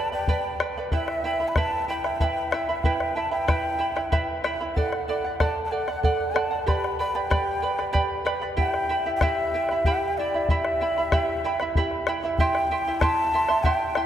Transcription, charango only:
Already playing: B4 D5 G5 B5
0.12 B4 D5 B5
0.28 G4 B4 D5 G5 B5
0.60 B4 D5 G5 B5
0.77 B4 D5 B5
0.92 E4 B4 E5 G5 B5
1.24 E4 E5 G5 B5
1.40 E4 E5 B5
1.57 E4 B4 E5 G5 B5
1.88 E4 E5 G5 B5
2.04 E4 E5 B5
2.20 E4 B4 E5 G5 B5
2.52 E4 E5 G5 B5
2.69 E4 E5 B5
2.85 E4 B4 E5 G5 B5
3.16 E4 E5 G5 B5
3.31 E4 E5 B5
3.48 E4 B4 E5 G5 B5
3.79 E4 E5 G5 B5
3.96 E4 E5 B5
4.12 E4 B4 E5 G5 B5
4.44 E4 E5 G5 B5
4.61 E4 E5 B5
4.76 A4 D5 F#5
5.08 A4 D5 F#5
5.24 D5 F#5
5.40 A4 D5 F#5
5.72 A4 D5 F#5
5.88 D5 F#5
6.03 A4 D5 F#5
6.34 A4 D5 F#5
6.51 D5 F#5
6.66 G4 B4 D5 G5 B5
6.99 B4 D5 G5 B5
7.15 B4 D5 B5
7.30 G4 B4 D5 G5 B5
7.62 B4 D5 G5 B5
7.78 B4 D5 B5
7.93 G4 B4 D5 G5 B5
8.25 B4 D5 G5 B5
8.42 B4 D5 B5
8.57 E4 G4 E5 G5 B5
8.89 E4 E5 G5 B5
9.06 E4 E5 B5
9.22 E4 G4 E5 G5 B5
9.54 E4 E5 G5 B5
9.71 E4 E5 B5
9.86 E4 G4 E5 G5 B5
10.19 E4 E5 G5 B5
10.34 E4 E5 B5
10.50 E4 G4 E5 G5 B5
10.81 E4 E5 G5 B5
10.98 E4 E5 B5
11.12 E4 G4 E5 G5 B5
11.44 E4 E5 G5 B5
11.61 E4 E5 B5
11.77 E4 G4 E5 G5 B5
12.07 E4 E5 G5 B5
12.23 E4 E5 B5
12.40 E4 G4 E5 G5 C6
12.71 E4 E5 G5 C6
12.87 E4 E5 C6
13.02 E4 G4 E5 G5 C6
13.33 E4 E5 G5 C6
13.49 E4 E5 C6
13.65 E4 G4 E5 G5 C6
13.96 E4 E5 G5 C6

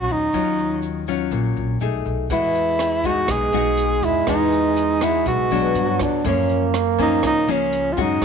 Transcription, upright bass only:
0.09 D#2
0.34 D#2
1.31 A#1
1.57 A#1
1.81 B1
2.06 B1
2.30 E2
3.28 B1
3.53 B1
4.02 E2
4.27 E2
5.26 B1
5.50 B1
5.75 G2
6.00 C#2
6.24 F#2
7.23 C#2
7.47 C#2
7.97 F#2

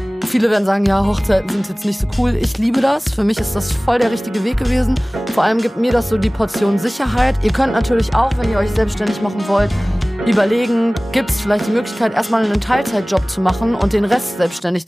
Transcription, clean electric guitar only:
Already playing: F#3 F#4
1.04 A#3 A#4
1.18 G#3 G#4
8.43 G#3 G#4
8.94 F#3 F#4
9.38 D#4 D#5
9.71 F3 F4
10.03 F#3 F#4
11.15 A#3 A#4
11.28 G#3 G#4

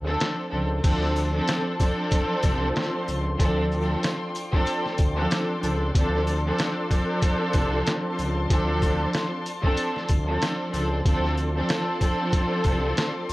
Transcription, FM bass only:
Already playing: D2
0.53 C#2
0.84 D2
2.44 C2
3.09 C#2
3.40 D2
5.00 D2
5.64 C#2
5.95 D2
7.55 C2
8.19 C#2
8.50 D2
10.10 D2
10.74 C#2
11.06 D2
12.65 C2

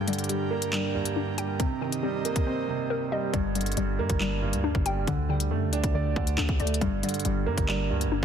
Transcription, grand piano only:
Already playing: G2
0.08 D3
0.29 G3
0.51 A#3
0.73 D4
0.95 G2
1.38 G3
1.60 C3
1.81 D#3
2.03 G3
2.25 A#3
2.47 C4
2.68 C3
3.12 G3
3.34 G2
3.55 D3
3.77 G3
3.99 A#3
4.20 D4
4.42 G2
4.86 G3
5.07 D3
5.29 G3
5.51 A3
5.73 D4
5.95 D5
6.16 D3
6.60 A3
6.82 G2
7.03 D3
7.25 G3
7.46 A#3
7.68 D4
7.90 G2

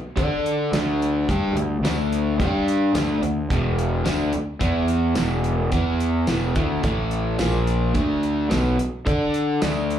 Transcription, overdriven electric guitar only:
0.16 D4 A4 D5
0.74 D3 A3 D4
1.29 G3 D4 G4
1.57 D3 A3
1.84 D3 A3 D4
2.40 G3 D4 G4
2.95 D3 A3 D4
3.23 D3 A3
3.50 E2 B2 E3
4.04 D3 A3 D4
4.33 muted overdriven electric guitar stroke
4.60 E3 B3 E4
5.16 E2 B2 E3
5.72 E3 B3 E4
6.28 E2 B2 E3
6.55 D3 A3 D4
6.83 A2 E3 A3
7.39 A#2 F3 A#3
7.94 D3 A3 D4
8.50 B2 F#3 B3
8.79 muted overdriven electric guitar stroke
9.06 D4 A4 D5
9.62 D3 A3 D4

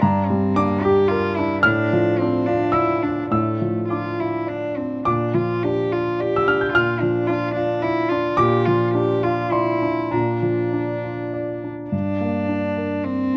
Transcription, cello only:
0.00 D4
0.27 C4
0.55 A#3
0.82 G4
1.09 F4
1.36 E4
1.64 D4
2.19 C4
2.47 D4
2.74 E4
3.03 D4
3.32 A3
3.89 F4
4.20 E4
4.48 D4
4.77 C4
5.07 D4
5.35 F4
5.64 G4
5.93 F4
6.21 G4
6.73 F4
7.00 D4
7.27 F4
7.55 D4
7.82 E4
8.09 F4
8.39 G4
8.66 F4
8.95 G4
9.24 F4
9.52 E4
10.12 D4
11.91 D4
13.05 C4

